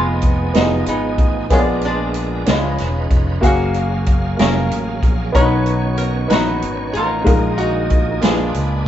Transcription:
0.00 0.51 F1 loud
0.00 1.47 F3 medium
0.00 0.84 G#3 medium
0.00 0.25 B3 medium
0.00 0.84 B3 medium
0.00 1.47 B3 medium
0.00 0.20 D#4 medium
0.00 1.46 D#4 medium
0.00 0.25 F4 medium
0.00 0.55 F4 medium
0.00 0.26 G#4 medium
0.00 1.46 G#4 medium
0.00 0.26 D#5 medium
0.22 kick medium
0.22 closed hi-hat medium
0.54 0.85 F1 medium
0.54 1.21 B3 medium
0.54 0.87 D#4 medium
0.54 1.22 F4 medium
0.54 0.62 F#4 soft
0.54 1.22 D#5 medium
0.54 snare loud
0.54 closed hi-hat medium
0.62 1.25 G#4 medium
0.86 1.16 G#1 medium
0.86 1.48 G#3 medium
0.86 1.48 B3 medium
0.86 1.52 D#4 medium
0.86 closed hi-hat medium
1.18 1.48 A1 medium
1.18 kick medium
1.18 closed hi-hat soft
1.49 2.43 A#1 loud
1.49 2.43 A#2 medium
1.49 2.46 G#3 medium
1.49 1.84 G#3 medium
1.49 2.46 B3 medium
1.49 2.17 B3 medium
1.49 2.46 D4 medium
1.49 1.61 F4 medium
1.49 2.18 G#4 medium
1.49 2.46 A#4 medium
1.49 2.18 A#4 medium
1.49 1.58 C#5 medium
1.49 kick loud
1.49 closed hi-hat medium
1.53 1.84 D4 medium
1.59 2.22 D5 medium
1.81 2.49 D4 medium
1.81 closed hi-hat soft
1.86 2.44 F3 medium
1.86 2.44 G#3 medium
2.14 closed hi-hat medium
2.46 2.76 C#2 medium
2.46 3.39 C#3 medium
2.46 3.42 F3 medium
2.46 3.40 B3 medium
2.46 3.42 C#4 medium
2.46 3.13 C#4 medium
2.46 3.42 D#4 medium
2.46 2.53 D#4 soft
2.46 3.16 F4 medium
2.46 3.42 B4 medium
2.46 3.14 B4 medium
2.46 3.15 D#5 medium
2.46 snare loud
2.46 closed hi-hat medium
2.50 3.40 G#3 medium
2.50 3.17 F4 medium
2.78 3.09 E1 medium
2.78 snare soft
2.78 closed hi-hat medium
3.11 3.40 F1 medium
3.11 kick medium
3.11 closed hi-hat soft
3.41 4.35 F#1 loud
3.41 5.31 F#3 medium
3.41 4.08 A#3 medium
3.41 5.30 A#3 medium
3.41 4.09 F#4 medium
3.41 3.49 F#4 medium
3.41 4.09 G#4 medium
3.41 5.30 F5 medium
3.41 4.10 F5 medium
3.41 kick medium
3.41 closed hi-hat medium
3.45 4.36 A#3 medium
3.45 4.36 C#4 medium
3.45 4.04 F#4 medium
3.50 5.34 G#4 medium
3.74 closed hi-hat soft
4.06 kick medium
4.06 closed hi-hat medium
4.37 4.68 F1 medium
4.37 5.05 F#3 medium
4.37 5.04 A#3 medium
4.37 5.31 C#4 medium
4.37 5.31 F4 medium
4.37 5.06 G#4 medium
4.37 5.38 A#4 medium
4.37 5.06 F5 medium
4.37 snare loud
4.37 closed hi-hat medium
4.71 5.00 A1 medium
4.71 closed hi-hat medium
5.03 5.32 A#1 medium
5.03 kick medium
5.03 closed hi-hat soft
5.32 6.27 B1 loud
5.32 6.26 B2 medium
5.32 5.42 C#3 soft
5.32 6.00 B3 medium
5.32 7.23 B3 medium
5.32 5.40 C#4 medium
5.32 7.23 C#4 medium
5.32 6.27 F#4 medium
5.32 5.95 B4 loud
5.32 6.02 C#5 medium
5.32 7.23 C#5 medium
5.32 6.01 A#5 medium
5.32 kick loud
5.32 closed hi-hat medium
5.37 6.28 D#4 medium
5.37 6.04 D#4 medium
5.43 7.26 D#3 medium
5.66 closed hi-hat soft
5.97 6.29 A#4 medium
5.97 closed hi-hat medium
6.28 6.60 A#1 medium
6.28 6.96 B3 medium
6.28 6.96 D#4 medium
6.28 6.93 B4 loud
6.28 6.97 D#5 medium
6.28 6.97 A#5 medium
6.28 snare loud
6.28 closed hi-hat medium
6.32 6.95 D#4 medium
6.32 6.96 F#4 medium
6.62 6.92 G#1 medium
6.62 closed hi-hat medium
6.93 7.24 A1 medium
6.93 7.59 D#4 medium
6.93 7.87 F4 medium
6.93 7.60 A#4 loud
6.93 closed hi-hat soft
7.25 8.18 A#1 loud
7.25 8.18 A#2 medium
7.25 8.22 D#3 medium
7.25 7.92 G#3 medium
7.25 8.22 A#3 medium
7.25 7.92 D#4 medium
7.25 8.23 D#4 medium
7.25 8.22 G#4 medium
7.25 7.93 A#4 medium
7.25 7.93 F5 medium
7.25 kick loud
7.25 closed hi-hat medium
7.58 8.19 D#4 medium
7.58 8.18 F#4 loud
7.58 closed hi-hat soft
7.90 kick medium
7.90 closed hi-hat medium
8.21 8.52 A#1 loud
8.21 8.87 A#2 medium
8.21 8.87 G#3 medium
8.21 8.87 A#3 medium
8.21 8.87 D4 medium
8.21 8.87 F4 medium
8.21 8.87 G#4 medium
8.21 8.87 B4 medium
8.21 snare loud
8.21 closed hi-hat medium
8.54 8.84 C#2 medium
8.54 closed hi-hat medium

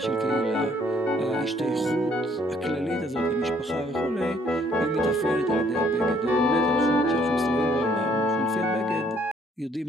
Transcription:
0.03 0.67 A2 medium
0.03 0.45 A4 medium
0.29 0.38 C#4 soft
0.29 0.38 F#5 medium
0.29 0.36 A5 soft
0.44 0.56 B4 medium
0.54 0.64 C#4 medium
0.54 0.64 A4 medium
0.54 0.64 F#5 medium
0.54 0.61 A5 medium
0.62 0.73 G#4 medium
0.71 0.82 A4 medium
0.80 1.46 A2 medium
0.80 1.33 F#4 medium
1.06 1.16 C#4 soft
1.06 1.16 F#5 soft
1.06 1.13 A5 soft
1.32 1.43 C#4 soft
1.32 1.58 E4 medium
1.32 1.42 F#5 soft
1.32 1.40 A5 soft
1.59 2.25 B2 medium
1.59 2.10 D#4 medium
1.85 1.95 B3 soft
1.85 1.91 F#5 soft
1.85 1.95 F#5 soft
2.10 2.21 B3 soft
2.10 2.40 G#4 medium
2.10 2.17 F#5 soft
2.10 2.21 F#5 soft
2.38 3.03 F#2 soft
2.38 2.62 F#4 medium
2.63 2.73 B3 soft
2.63 2.75 A4 medium
2.63 2.69 F#5 soft
2.63 2.73 F#5 soft
2.89 2.99 B3 soft
2.89 3.01 B4 medium
2.89 2.99 F#5 soft
2.89 2.96 F#5 soft
3.15 3.28 E2 medium
3.15 3.27 B3 medium
3.15 3.66 G#4 medium
3.15 3.28 E5 medium
3.15 3.21 G#5 soft
3.42 3.54 E2 soft
3.42 3.54 B3 medium
3.42 3.54 E5 soft
3.42 3.48 G#5 soft
3.68 3.80 E2 soft
3.68 3.80 B3 soft
3.68 3.80 E5 soft
3.68 3.75 G#5 soft
3.94 4.06 E2 medium
3.94 4.06 B3 medium
3.94 4.47 F#4 medium
3.94 4.07 E5 soft
3.94 4.01 G#5 soft
4.19 4.32 E2 medium
4.19 4.31 B3 soft
4.19 4.33 E5 soft
4.19 4.27 G#5 medium
4.45 4.58 E2 medium
4.45 4.57 B3 medium
4.45 4.73 E4 medium
4.45 4.59 E5 medium
4.45 4.51 G#5 soft
4.71 4.84 E2 medium
4.71 4.83 A3 medium
4.71 4.97 A4 medium
4.71 4.84 C#5 medium
4.71 4.78 A5 medium
4.96 5.09 E2 medium
4.96 5.09 A3 medium
4.96 5.23 G#4 medium
4.96 5.10 C#5 medium
4.96 5.03 A5 medium
5.22 5.35 E2 medium
5.22 5.34 A3 medium
5.22 5.49 F#4 medium
5.22 5.36 C#5 medium
5.22 5.29 A5 medium
5.48 5.61 E2 medium
5.48 5.60 A3 medium
5.48 5.75 E4 medium
5.48 5.61 C#5 medium
5.48 5.54 A5 medium
5.74 5.86 E2 medium
5.74 5.86 A3 medium
5.74 6.01 G#4 medium
5.74 5.86 C#5 medium
5.74 5.82 A5 medium
5.99 6.12 E2 medium
5.99 6.12 A3 medium
5.99 6.25 A4 medium
5.99 6.12 C#5 medium
5.99 6.06 A5 medium
6.25 7.05 D2 medium
6.25 6.99 B3 medium
6.25 6.38 F#4 medium
6.25 7.00 D5 medium
6.25 7.01 A5 medium
6.51 6.63 E4 medium
6.77 7.03 D4 medium
7.03 7.82 E2 medium
7.03 7.84 B3 medium
7.03 7.15 E4 medium
7.03 7.86 D5 medium
7.03 7.83 G#5 medium
7.30 7.57 F#4 medium
7.56 7.84 G#4 medium
7.82 9.13 A2 medium
7.82 9.16 A3 medium
7.82 8.62 A4 medium
7.82 9.17 C#5 medium
7.82 9.16 A5 medium
8.62 8.74 F#5 medium
8.89 9.01 A5 medium
9.16 9.31 G#5 medium

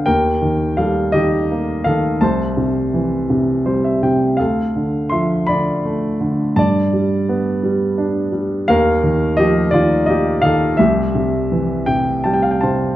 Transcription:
0.06 2.18 D#2 medium
0.06 0.73 A#4 medium
0.06 0.79 G5 medium
0.42 1.12 D#3 soft
0.77 2.18 G3 soft
0.77 1.11 A4 soft
0.77 1.14 F5 medium
1.12 1.84 D#3 soft
1.12 1.82 G4 medium
1.12 1.87 D#5 medium
1.51 2.20 A#3 soft
1.84 2.20 D#3 soft
1.84 2.19 A4 medium
1.84 2.22 F5 medium
2.21 4.36 C2 soft
2.21 3.26 C5 medium
2.21 3.25 A5 medium
2.57 3.28 C3 soft
2.94 4.36 E3 soft
3.30 4.01 C3 soft
3.66 4.37 G3 soft
3.66 3.83 C5 soft
3.84 4.01 E5 soft
4.03 4.38 C3 soft
4.03 4.37 G5 medium
4.37 6.53 D2 soft
4.37 5.08 A4 soft
4.37 5.13 F5 medium
4.76 5.47 D3 soft
5.09 6.53 F3 soft
5.09 5.46 E5 soft
5.09 5.48 C6 medium
5.47 6.19 D3 soft
5.47 6.17 D5 medium
5.47 6.16 B5 medium
5.85 6.55 A3 soft
6.21 6.56 D3 soft
6.56 8.64 G2 medium
6.56 8.30 D5 medium
6.56 8.28 A5 medium
6.93 7.62 G3 soft
7.29 8.64 B3 medium
7.63 8.31 G3 soft
7.98 8.66 D4 soft
8.32 8.67 G3 soft
8.68 10.75 D#2 medium
8.68 9.35 A#4 medium
8.68 9.40 F5 medium
9.03 9.71 D#3 soft
9.37 10.74 F3 soft
9.37 9.71 G4 medium
9.37 9.73 D#5 medium
9.71 10.42 D#3 soft
9.71 10.06 F4 medium
9.71 10.08 D5 medium
10.06 10.76 A#3 soft
10.06 10.41 G4 medium
10.06 10.43 D#5 medium
10.42 10.77 D#3 soft
10.42 10.77 A4 medium
10.42 10.79 F5 medium
10.77 12.95 C2 medium
10.77 12.60 G4 medium
10.77 12.58 E5 medium
11.15 11.86 C3 soft
11.52 12.95 E3 soft
11.86 12.62 C3 soft
11.86 12.24 G5 medium
12.24 12.95 G3 soft
12.24 12.32 G5 soft
12.24 12.34 A5 medium
12.34 12.43 G5 medium
12.43 12.52 F5 medium
12.51 12.61 G5 medium
12.61 12.95 C3 soft
12.61 12.95 C5 medium
12.61 12.95 A5 medium

